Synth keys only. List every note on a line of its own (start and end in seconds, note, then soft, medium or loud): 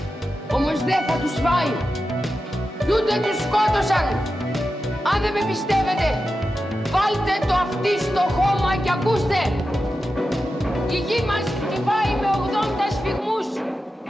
0.51 1.00 B3 medium
0.51 1.00 D4 medium
0.51 1.00 F#4 medium
0.51 1.00 B4 medium
1.09 2.07 B3 medium
1.09 2.07 D4 medium
1.09 2.07 F#4 medium
1.09 2.07 B4 medium
2.82 3.31 B3 medium
2.82 3.31 D4 medium
2.82 3.31 F#4 medium
2.82 3.31 B4 medium
3.39 4.37 B3 medium
3.39 4.37 D4 medium
3.39 4.37 F#4 medium
3.39 4.37 B4 medium
5.12 5.61 A3 medium
5.12 5.61 C#4 medium
5.12 5.61 E4 medium
5.12 5.61 A4 loud
5.70 6.68 A3 medium
5.70 6.68 C#4 medium
5.70 6.68 E4 medium
5.70 6.68 A4 medium
7.43 7.92 B3 medium
7.43 7.92 D4 medium
7.43 7.92 F#4 medium
7.43 7.92 B4 medium
8.01 8.99 B3 medium
8.01 8.99 D4 medium
8.01 8.99 F#4 medium
8.01 8.99 D5 medium
9.74 10.11 D4 medium
9.74 10.11 F#4 medium
9.74 10.11 B4 medium
10.17 10.66 D4 medium
10.17 10.66 F#4 medium
10.17 10.66 B4 medium
10.75 11.73 D4 medium
10.75 11.73 F#4 medium
10.75 11.73 B4 loud
12.05 12.42 D4 medium
12.05 12.42 F#4 medium
12.05 12.42 B4 loud
12.48 12.97 D4 medium
12.48 12.97 F#4 medium
12.48 12.97 B4 loud
13.06 13.18 D4 medium
13.06 13.18 F#4 medium
13.06 13.18 B4 loud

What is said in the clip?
Όμως δεν θα τους φάει. Κι ούτε τους σκότωσαν. Αν δεν με πιστεύετε, βάλτε το αυτί στο χώμα και ακούστε. Η γη μας χτυπάει με 80 σφιγμούς.